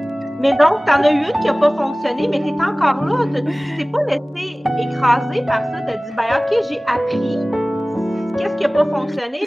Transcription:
0.00 1.32 A2 soft
0.00 1.33 F#3 medium
0.00 1.33 C#4 medium
0.00 1.37 C#5 medium
0.00 0.49 E5 medium
0.52 0.91 F#5 loud
0.93 1.02 G#5 medium
1.34 1.93 F#3 medium
1.34 1.94 A3 medium
1.34 1.94 E4 medium
1.34 3.77 A5 loud
2.19 2.75 D#3 medium
2.19 2.76 G3 medium
2.19 2.76 D4 medium
3.00 3.57 D3 medium
3.00 3.58 F#3 medium
3.00 3.58 C#4 medium
4.65 5.84 C#3 medium
4.65 5.84 E3 medium
4.65 5.85 B3 medium
4.65 5.43 F#5 loud
5.47 6.32 E5 loud
6.30 6.90 C#5 loud
6.95 7.54 B4 loud
7.12 7.69 A2 medium
7.12 7.69 F#3 medium
7.12 7.69 C#4 medium
7.53 8.31 A4 loud
7.94 8.72 F#3 medium
7.94 8.72 A3 medium
7.94 8.72 E4 medium
8.34 8.72 C#5 medium
8.75 9.20 D#3 medium
8.75 9.20 G3 medium
8.75 9.20 D4 medium
8.75 9.20 D5 medium

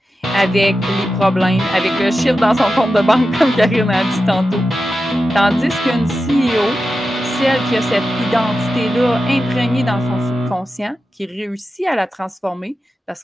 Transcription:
0.24 0.41 B2 medium
0.24 0.42 F#3 medium
0.24 0.43 B3 medium
0.42 0.60 B2 medium
0.42 0.61 F#3 medium
0.62 0.80 B2 medium
0.62 0.80 F#3 medium
0.82 1.00 B2 medium
0.82 1.01 F#3 medium
0.82 1.01 B3 loud
1.02 1.19 B2 medium
1.02 1.19 F#3 medium
1.21 1.38 B2 medium
1.21 1.39 F#3 medium
1.40 1.58 B2 medium
1.40 1.58 F#3 medium
1.59 1.77 E3 medium
1.59 1.78 B3 medium
1.59 1.78 E4 medium
1.79 1.97 E3 medium
1.79 1.97 B3 medium
1.79 1.98 E4 medium
1.98 2.16 E3 medium
1.98 2.16 B3 medium
2.18 2.35 E3 medium
2.18 2.36 B3 medium
2.38 2.55 E3 medium
2.38 2.55 B3 medium
2.57 2.75 E3 medium
2.57 2.75 B3 medium
2.57 2.76 E4 loud
2.77 2.94 E3 medium
2.77 2.94 B3 medium
2.96 3.13 E3 medium
2.96 3.14 B3 medium
3.15 3.33 E3 medium
3.15 3.33 B3 medium
3.34 3.53 B2 medium
3.34 3.53 F#3 medium
3.34 3.53 B3 loud
3.54 3.72 B2 medium
3.54 3.72 F#3 medium
3.74 3.91 B2 medium
3.74 3.92 F#3 medium
3.93 4.12 B2 medium
3.93 4.12 F#3 medium
3.93 4.12 B3 loud
4.13 4.31 B2 medium
4.13 4.31 F#3 medium
4.32 4.50 B2 medium
4.32 4.50 F#3 medium
4.52 4.70 B2 medium
4.52 4.70 F#3 medium
4.71 4.90 E3 medium
4.71 4.90 B3 medium
4.71 4.90 E4 medium
4.91 5.09 E3 medium
4.91 5.10 B3 medium
4.91 5.10 E4 loud
5.10 5.28 E3 medium
5.10 5.29 B3 medium
5.30 5.48 E3 medium
5.30 5.48 B3 medium
5.50 5.68 E3 medium
5.50 5.68 B3 medium
5.70 5.88 E3 medium
5.70 5.89 B3 medium
5.70 5.89 E4 medium
5.90 6.07 E3 medium
5.90 6.07 B3 medium
6.09 6.27 E3 medium
6.09 6.27 B3 medium
6.29 6.46 E3 medium
6.29 6.47 B3 medium
6.47 10.46 B2 medium
6.47 10.47 F#3 loud
6.47 10.49 B3 medium
6.47 10.49 D4 loud
6.51 10.50 F#4 loud

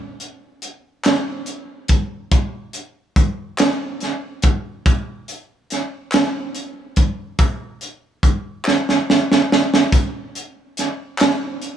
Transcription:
0.20 closed hi-hat soft
0.62 closed hi-hat soft
1.04 snare loud
1.04 clap medium
1.04 closed hi-hat medium
1.46 closed hi-hat soft
1.88 kick medium
1.88 closed hi-hat medium
2.31 kick loud
2.31 closed hi-hat medium
2.73 closed hi-hat soft
3.16 kick medium
3.16 closed hi-hat medium
3.58 snare loud
3.58 clap medium
3.58 closed hi-hat medium
4.00 snare soft
4.00 closed hi-hat soft
4.42 kick medium
4.42 closed hi-hat medium
4.86 kick loud
4.86 closed hi-hat medium
5.28 closed hi-hat soft
5.70 snare soft
5.70 closed hi-hat medium
6.12 snare loud
6.12 clap medium
6.12 closed hi-hat medium
6.55 closed hi-hat medium
6.96 kick medium
6.96 closed hi-hat medium
7.39 kick loud
7.39 closed hi-hat medium
7.81 closed hi-hat soft
8.23 kick medium
8.23 closed hi-hat medium
8.65 snare medium
8.65 clap medium
8.89 snare soft
9.10 snare medium
9.32 snare medium
9.52 snare medium
9.74 snare medium
9.92 kick loud
9.92 closed hi-hat medium
10.35 closed hi-hat medium
10.77 snare soft
10.77 closed hi-hat medium
11.18 snare loud
11.18 clap medium
11.18 closed hi-hat medium
11.62 closed hi-hat soft

